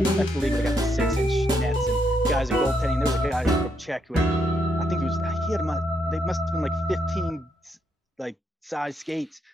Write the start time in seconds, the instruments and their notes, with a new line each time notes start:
Already playing: tonewheel organ F#3 G3
0.05 tonewheel organ E2, snare, hi-hat pedal, ride
0.27 ride
0.40 tonewheel organ A1 D4, open hi-hat
0.52 snare
0.65 snare
0.77 tonewheel organ E4, snare, closed hi-hat
0.99 hollow-body jazz guitar A#3 E4 A4, open hi-hat
1.12 tonewheel organ C2, open hi-hat
1.16 tonewheel organ G4
1.49 tonewheel organ A4, snare, closed hi-hat
1.74 tonewheel organ B4, open hi-hat
1.86 tonewheel organ A1, open hi-hat
2.25 tonewheel organ C5, snare, closed hi-hat
2.50 tonewheel organ A1 B4, hollow-body jazz guitar A3 E4 F#4, open hi-hat
2.65 tonewheel organ B1 E5, open hi-hat
3.05 snare, closed hi-hat
3.32 tonewheel organ D#2, open hi-hat
3.45 tonewheel organ E2 E5, hollow-body jazz guitar E3 G3 D4 F#4, kick, snare
4.14 tonewheel organ E2 E5, hollow-body jazz guitar E3 G3 D4 F#4, kick, crash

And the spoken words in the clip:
that's the league where they got the six inch nets and guys are goaltending. There was a guy from Czech who had I think he was he had my they must have been like 15 like size skates.